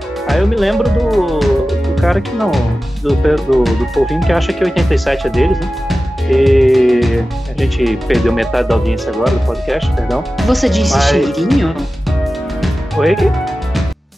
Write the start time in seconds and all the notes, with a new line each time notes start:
0.01 C#4 E4 F#4 A4 B4, closed hi-hat
0.16 C#4, closed hi-hat
0.29 C#2 B3, kick, snare, clap, closed hi-hat
0.45 muted clean electric guitar stroke, closed hi-hat
0.57 E1 C#5, open hi-hat
0.72 C#4, closed hi-hat
0.85 F#1 C#4 E4 G#4 B4 D#5, kick, closed hi-hat
1.00 closed hi-hat
1.13 B3 C#5, closed hi-hat
1.28 E1, muted clean electric guitar stroke, closed hi-hat
1.41 G#1 G#3, kick, snare, clap, closed hi-hat
1.56 muted clean electric guitar stroke
1.69 D#2 C#4 F4 G#4 A#4, closed hi-hat
1.84 A#3, closed hi-hat
1.97 G#2, muted clean electric guitar stroke, kick, closed hi-hat
2.12 closed hi-hat
2.25 B3 C#4 F4 G4 A#4, closed hi-hat
2.32 G#4
2.40 C#4, closed hi-hat
2.53 A#2, muted clean electric guitar stroke, kick, snare, clap, closed hi-hat
2.69 B3
2.82 G1 A#3, open hi-hat
2.96 closed hi-hat
3.09 G#1 C#4 D#4 F#4 A#4, kick, closed hi-hat
3.25 muted clean electric guitar stroke
3.38 C#4, closed hi-hat
3.53 F#1 D#4, closed hi-hat
3.66 G#1 A#5, muted clean electric guitar stroke, kick, snare, clap, closed hi-hat
3.80 C#4, closed hi-hat
3.94 G#1 C#4 G#5, closed hi-hat
4.09 closed hi-hat
4.21 B1 C#4 E4 F#4 A4 E5, kick, closed hi-hat
4.37 muted clean electric guitar stroke, closed hi-hat
4.49 C#4 E4 F#4 G#4 E5, closed hi-hat
4.65 C#4, closed hi-hat
4.78 C#2 B3, kick, snare, clap, closed hi-hat
4.93 muted clean electric guitar stroke, closed hi-hat
5.06 E1, open hi-hat
5.21 C#4, closed hi-hat
5.33 F#1 C#4 E4 G#4 B4 G#5, kick, closed hi-hat
5.62 B3, closed hi-hat
5.77 E1, muted clean electric guitar stroke, closed hi-hat
5.90 G#1 B3, kick, snare, clap, closed hi-hat
6.05 muted clean electric guitar stroke, closed hi-hat
6.17 D#2 C#4 F4 G#4 A#4, closed hi-hat
6.33 G#3, closed hi-hat
6.46 G#2, muted clean electric guitar stroke, kick, closed hi-hat
6.61 closed hi-hat
6.74 G#3 C#4 F4 G#4 A#4, closed hi-hat
6.89 A#3, closed hi-hat
7.02 A#2, muted clean electric guitar stroke, kick, snare, clap, closed hi-hat
7.17 B3, closed hi-hat
7.30 G1 C#4, open hi-hat
7.45 closed hi-hat
7.58 G#1 C#4 D#4 F#4 A#4, kick, closed hi-hat
7.73 muted clean electric guitar stroke
7.86 C#4, closed hi-hat
8.01 F#1 D#4, closed hi-hat
8.14 G#1 C#5, muted clean electric guitar stroke, kick, snare, clap, closed hi-hat
8.29 C#4, closed hi-hat
8.42 G#1 C#4 D#5, closed hi-hat
8.57 closed hi-hat
8.70 B1 C#4 E4 F#4 A4 B4, kick, closed hi-hat
8.85 muted clean electric guitar stroke, closed hi-hat
8.98 C#4 E4 F#4 G#4 C#5, closed hi-hat
9.13 C#4, closed hi-hat
9.21 D5
9.26 C#2 B3 D#5, kick, snare, clap, closed hi-hat
9.42 muted clean electric guitar stroke, closed hi-hat
9.55 E1, open hi-hat
9.70 C#4 E5, closed hi-hat
9.82 F#1 C#4 E4 G#4 A#4 F#5, kick, closed hi-hat
9.89 B4
9.97 closed hi-hat
10.11 B3, closed hi-hat
10.25 E1, muted clean electric guitar stroke, closed hi-hat
10.38 F#1 B3 D#5, kick, snare, clap, closed hi-hat
10.54 muted clean electric guitar stroke
10.66 D#2 C#4 F4 G#4 A#4 C#5, closed hi-hat
10.81 G#3, closed hi-hat
10.95 muted clean electric guitar stroke, kick, closed hi-hat
11.10 D#3, closed hi-hat
11.22 G#3 C#4 F4 G#4 A#4, closed hi-hat
11.37 D#3 A#3, closed hi-hat
11.50 A#1, muted clean electric guitar stroke, kick, snare, clap, closed hi-hat
11.66 B3
11.79 F1 C#4, open hi-hat
11.94 G1, closed hi-hat
12.06 G#1 C#3 F#3 G#3 A#3 C#4 D#4 F#4 A#4 D#5, kick, closed hi-hat
12.35 muted clean electric guitar stroke, closed hi-hat
12.50 G#1 D#4, closed hi-hat
12.63 muted clean electric guitar stroke, kick, snare, clap, closed hi-hat
12.77 G#1 D#4, closed hi-hat
12.91 G#2 C#4 G#5, closed hi-hat
13.06 closed hi-hat
13.19 B2 F#3 A3 B3 C#4 E4 F#4 A4 F#5, muted clean electric guitar stroke, kick, closed hi-hat
13.34 E4, closed hi-hat
13.47 D#4, closed hi-hat
13.62 B1 E5, closed hi-hat
13.75 kick, snare, clap, closed hi-hat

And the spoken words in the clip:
Aí eu me lembro do, do cara que não. Do, do, do povinho que acha que 87 é deles, né? E a gente perdeu metade da audiência agora do podcast, perdão. Você disse Mas... cheirinho? Oi?